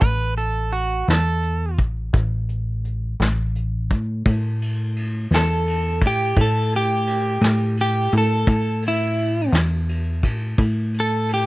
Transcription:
Already playing: clean electric guitar A4
0.01 analog synth bass A1, clean electric guitar B4, kick, closed hi-hat
0.38 clean electric guitar A4, closed hi-hat
0.73 clean electric guitar F#4, closed hi-hat
1.08 analog synth bass E2, clean electric guitar A4, snare, closed hi-hat
1.43 closed hi-hat
1.78 analog synth bass A1, kick, closed hi-hat
2.13 analog synth bass A1, kick, closed hi-hat
2.49 closed hi-hat
2.84 closed hi-hat
3.19 analog synth bass A1, snare, closed hi-hat
3.55 closed hi-hat
3.91 analog synth bass A2, kick, closed hi-hat
4.26 analog synth bass A2, kick, ride
4.62 ride
4.96 ride
5.31 analog synth bass E2, snare, ride
5.36 clean electric guitar A4
5.67 ride
6.02 analog synth bass A2, kick, ride
6.07 clean electric guitar G4
6.37 analog synth bass A2, kick, ride
6.41 clean electric guitar A4
6.72 ride
6.76 clean electric guitar G4
7.07 ride
7.41 analog synth bass A2, snare, ride
7.77 ride
7.81 clean electric guitar G4
8.12 analog synth bass A2, ride
8.18 clean electric guitar A4
8.47 analog synth bass A2, kick, ride
8.82 ride
8.88 clean electric guitar E4
9.18 ride
9.52 analog synth bass E2, snare, ride
9.89 ride
10.23 analog synth bass A2, kick, ride
10.58 analog synth bass A2, kick, ride
10.94 ride
11.00 clean electric guitar A4
11.28 ride
11.34 clean electric guitar G4

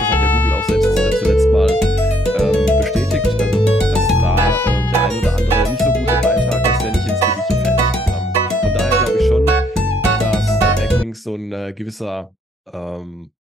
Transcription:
Already playing: steel-string acoustic guitar F#5
0.00 fiddle G#4
0.12 upright bass C#2, fiddle A4
0.68 upright bass F#1, steel-string acoustic guitar A4
0.83 steel-string acoustic guitar B4
0.96 steel-string acoustic guitar C#5
1.11 steel-string acoustic guitar B4
1.25 upright bass C#2, steel-string acoustic guitar A4
1.68 steel-string acoustic guitar F5
1.81 upright bass F#1, steel-string acoustic guitar F#5
1.97 steel-string acoustic guitar E5
2.11 steel-string acoustic guitar D#5
2.25 steel-string acoustic guitar B4
2.38 upright bass C#2, steel-string acoustic guitar A4
2.54 steel-string acoustic guitar C#5
2.67 steel-string acoustic guitar E5
2.82 steel-string acoustic guitar D#5
2.95 upright bass F#1, steel-string acoustic guitar C#5
3.11 steel-string acoustic guitar D#5
3.24 upright bass A1, steel-string acoustic guitar B4
3.39 steel-string acoustic guitar G#4
3.52 upright bass G#1, steel-string acoustic guitar A4
3.67 steel-string acoustic guitar C#5
3.80 upright bass F#1, steel-string acoustic guitar F#5
3.95 steel-string acoustic guitar A5
4.09 upright bass E1, steel-string acoustic guitar G#5
4.37 mandolin B3 E4 B4 G#5, fiddle G#4
4.46 fiddle B4
4.66 upright bass B1, fiddle G#4
4.94 mandolin B3 E4 B4 G#5, steel-string acoustic guitar C#5
5.10 steel-string acoustic guitar A#4
5.22 upright bass E1, steel-string acoustic guitar B4
5.38 steel-string acoustic guitar C5
5.50 mandolin B3 E4 B4 G#5, steel-string acoustic guitar C#5
5.65 steel-string acoustic guitar D#5
5.79 upright bass B1, steel-string acoustic guitar E5
5.95 steel-string acoustic guitar G#4
6.07 mandolin B3 E4 B4 G#5, steel-string acoustic guitar B4
6.23 steel-string acoustic guitar E5
6.36 upright bass B1, steel-string acoustic guitar D#5
6.51 steel-string acoustic guitar E5
6.64 mandolin B3 F#4 D#5 B5, steel-string acoustic guitar F#5
6.80 steel-string acoustic guitar G5
6.93 upright bass F#2, steel-string acoustic guitar F#5
7.09 steel-string acoustic guitar D#5
7.21 mandolin B3 F#4 D#5 B5, steel-string acoustic guitar C#5
7.37 steel-string acoustic guitar E5
7.49 upright bass B1, steel-string acoustic guitar D#5
7.65 steel-string acoustic guitar E5
7.78 mandolin B3 F#4 D#5 B5, steel-string acoustic guitar F#5
7.94 steel-string acoustic guitar G5
8.06 upright bass F#2, steel-string acoustic guitar F#5
8.35 mandolin B3 F#4 D#5 B5
8.50 steel-string acoustic guitar E5
8.62 upright bass F#1, steel-string acoustic guitar D#5
8.79 steel-string acoustic guitar C#5
8.91 mandolin A3 F#4 C#5 F#5, steel-string acoustic guitar B4
9.06 steel-string acoustic guitar A4
9.20 upright bass C#2
9.47 mandolin A3 F#4 C#5 F#5
9.76 upright bass F#1, steel-string acoustic guitar A5
9.92 steel-string acoustic guitar G#5
10.04 upright bass A1, mandolin A3 F#4 C#5 F#5, steel-string acoustic guitar F#5
10.20 steel-string acoustic guitar E5
10.33 upright bass G#1, steel-string acoustic guitar F#5
10.47 steel-string acoustic guitar E5
10.61 upright bass F#1, mandolin A3 F#4 C#5 F#5, steel-string acoustic guitar D#5
10.77 steel-string acoustic guitar C#5
10.90 upright bass E1, steel-string acoustic guitar B4

